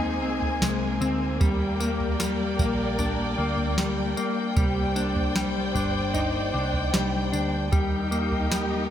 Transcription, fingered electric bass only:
0.00 0.22 D#2 medium
0.22 0.60 C2 medium
0.62 0.99 C2 medium
1.01 1.39 D2 loud
1.41 2.55 D#2 loud
2.59 3.34 A#1 medium
3.38 4.13 D2 medium
4.57 5.71 C2 loud
5.75 6.50 G1 medium
6.54 6.92 C2 medium
6.94 7.31 C2 medium
7.33 7.70 D2 medium
7.73 8.91 D#2 loud

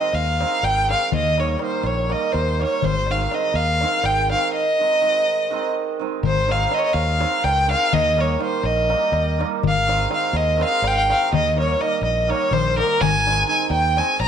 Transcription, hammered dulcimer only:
0.00 0.39 D#3 medium
0.00 0.39 G#3 medium
0.40 0.87 D#3 medium
0.40 0.88 G#3 medium
0.40 0.53 C4 medium
0.40 0.54 D#4 medium
0.89 1.18 D#3 medium
0.89 1.18 G#3 medium
0.89 1.03 C4 medium
0.89 1.03 D#4 medium
1.37 1.59 D#3 medium
1.37 1.60 G3 medium
1.37 1.51 A#3 soft
1.37 1.52 D#4 medium
1.60 2.08 D#3 medium
1.60 2.08 G3 soft
1.60 1.74 A#3 medium
1.60 1.74 D#4 medium
2.09 2.58 D#3 medium
2.09 2.59 G3 medium
2.09 2.23 A#3 medium
2.09 2.23 D#4 medium
2.60 2.88 D#3 medium
2.60 2.88 G3 soft
2.60 2.74 A#3 medium
2.60 2.74 D#4 medium
3.10 3.31 D#3 medium
3.10 3.32 G#3 medium
3.10 3.22 C4 soft
3.10 3.23 D#4 medium
3.32 3.81 D#3 medium
3.32 3.81 G#3 medium
3.32 3.45 C4 medium
3.32 3.45 D#4 medium
3.82 4.30 D#3 medium
3.82 4.32 G#3 medium
3.82 3.95 C4 medium
3.82 3.95 D#4 medium
4.32 4.58 D#3 medium
4.32 4.58 G#3 soft
4.32 4.45 C4 medium
4.32 4.45 D#4 medium
4.79 5.00 D#3 medium
4.79 5.01 G#3 soft
4.79 4.92 C4 medium
4.79 4.93 D#4 medium
5.01 5.49 D#3 medium
5.01 5.50 G#3 medium
5.01 5.14 C4 medium
5.01 5.14 D#4 medium
5.50 5.98 D#3 medium
5.50 6.00 G#3 medium
5.50 5.64 C4 medium
5.50 5.64 D#4 medium
5.99 6.28 D#3 medium
5.99 6.28 G#3 medium
5.99 6.13 C4 medium
5.99 6.14 D#4 medium
6.47 6.68 D#3 medium
6.47 6.68 G#3 medium
6.47 6.61 C4 medium
6.47 6.61 D#4 medium
6.69 7.17 D#3 medium
6.69 7.18 G#3 medium
6.69 6.83 C4 medium
6.69 6.84 D#4 medium
7.18 7.67 D#3 medium
7.18 7.67 G#3 medium
7.18 7.33 C4 medium
7.18 7.33 D#4 medium
7.68 7.98 D#3 medium
7.68 7.98 G#3 medium
7.68 7.82 C4 medium
7.68 7.83 D#4 medium
8.16 8.37 D#3 medium
8.16 8.38 G3 medium
8.16 8.31 A#3 medium
8.16 8.31 D#4 medium
8.38 8.88 D#3 medium
8.38 8.88 G3 medium
8.38 8.53 A#3 medium
8.38 8.53 D#4 medium
8.89 9.37 D#3 medium
8.89 9.38 G3 medium
8.89 9.03 A#3 medium
8.89 9.03 D#4 medium
9.38 9.67 D#3 medium
9.38 9.67 G3 medium
9.38 9.52 A#3 medium
9.38 9.53 D#4 medium
9.87 10.08 D#3 medium
9.87 10.09 G#3 medium
9.87 10.00 C4 medium
9.87 10.01 D#4 medium
10.09 10.56 D#3 medium
10.09 10.58 G#3 medium
10.09 10.23 C4 medium
10.09 10.23 D#4 medium
10.57 11.08 D#3 medium
10.57 11.08 G#3 medium
10.57 10.72 C4 medium
10.57 10.72 D#4 medium
11.09 11.37 D#3 medium
11.09 11.37 G#3 medium
11.09 11.23 C4 medium
11.09 11.23 D#4 medium
11.56 11.80 D#3 medium
11.56 11.81 G3 medium
11.56 11.70 A#3 medium
11.56 11.70 D#4 medium
11.81 12.26 D#3 medium
11.81 12.27 G3 medium
11.81 11.93 A#3 medium
11.81 11.94 D#4 medium
12.27 12.76 D#3 medium
12.27 12.76 G3 medium
12.27 12.41 A#3 medium
12.27 12.42 D#4 medium
12.77 13.05 D#3 medium
12.77 13.05 G3 medium
12.77 12.91 A#3 medium
12.77 12.91 D#4 medium
13.26 13.46 D#3 medium
13.26 13.47 G#3 medium
13.26 13.39 C4 soft
13.26 13.39 D#4 medium
13.47 13.95 D#3 medium
13.47 13.95 G#3 medium
13.47 13.61 C4 medium
13.47 13.61 D#4 medium
13.96 14.27 D#3 medium
13.96 14.27 G#3 medium
13.96 14.10 C4 medium
13.96 14.10 D#4 medium

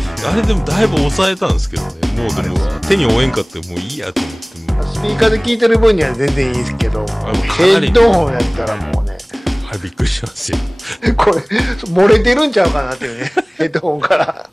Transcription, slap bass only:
0.04 0.14 E2 medium
0.17 0.28 G#2 medium
0.31 0.41 D2 medium
0.43 0.64 F#1 loud
0.70 1.05 F#1 loud
1.10 1.20 F#2 medium
1.77 1.87 F#1 loud
2.16 2.26 E2 loud
2.30 2.50 C#2 medium
2.56 2.76 D2 loud
2.82 3.17 D2 medium
3.22 3.32 A1 medium
4.69 4.89 F#1 medium
4.95 5.30 F#1 medium
5.35 5.45 F#2 medium
6.01 6.12 F#1 medium
6.41 6.51 E2 loud
6.54 6.75 C#2 medium
6.81 7.01 G#1 loud
7.08 7.43 G#1 medium
7.47 7.57 G#2 medium
7.87 8.15 D2 medium
8.13 8.24 G#1 medium
8.27 8.47 G#1 medium
8.54 8.64 E2 medium
8.67 8.77 G#2 medium
8.80 8.90 D2 medium

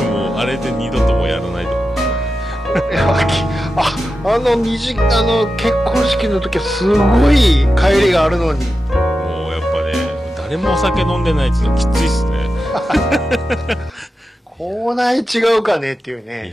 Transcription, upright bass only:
0.00 0.91 F1 medium
0.95 2.92 A#1 medium
2.97 4.91 F#1 medium
4.96 6.90 A#1 medium
6.94 7.89 B1 medium
7.93 8.89 A#1 medium
8.93 10.59 D#2 medium
10.63 10.92 B1 medium
10.94 12.60 A#1 medium
12.65 muted upright bass stroke soft
12.95 13.90 D#2 medium

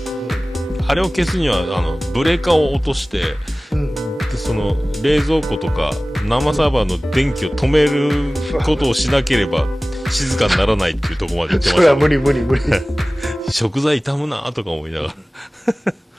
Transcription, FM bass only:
0.55 0.65 E2 medium
0.69 0.76 G1 loud
0.94 1.10 A1 loud
1.18 1.48 A1 medium
1.53 1.62 A1 medium
1.77 1.87 A1 loud
2.50 2.60 E2 medium
2.64 2.71 G1 loud
2.89 3.05 A1 medium
3.13 3.43 A1 medium
3.48 3.58 A1 medium
3.72 3.82 E1 loud
4.45 4.55 B1 medium
4.59 4.67 D1 loud
4.84 5.00 E1 loud
5.08 5.38 E1 medium
5.43 5.53 E1 medium
5.67 5.77 E1 loud
6.40 6.50 B1 medium
6.55 6.62 D1 loud
6.79 6.89 E1 loud
6.89 6.99 A1 loud
7.03 7.45 E2 medium
7.52 7.59 B1 loud
7.62 7.72 A1 loud
8.36 8.45 E2 medium
8.50 8.57 G1 loud
8.74 8.90 A1 medium
8.98 9.28 A1 loud
9.33 9.43 A1 medium
9.57 9.67 A1 loud
10.31 10.41 E2 medium
10.45 10.52 G1 loud
10.69 10.85 A1 medium
10.94 11.23 A1 medium
11.28 11.38 A1 medium
11.53 11.62 D2 loud
12.26 12.36 A1 medium
12.40 12.47 C2 loud
12.64 12.80 D2 loud
12.89 13.18 D2 medium
13.23 13.33 D2 medium
13.48 13.53 D2 loud

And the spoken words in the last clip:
うんあれを消すには、あの、ブレーカーを落として、うん。でその、冷蔵庫とか、生サーバーの電気を止めることをしなければ、静かにならないっていうところまで言ってました、それは無理無理無理。食材傷むなとか思いながら。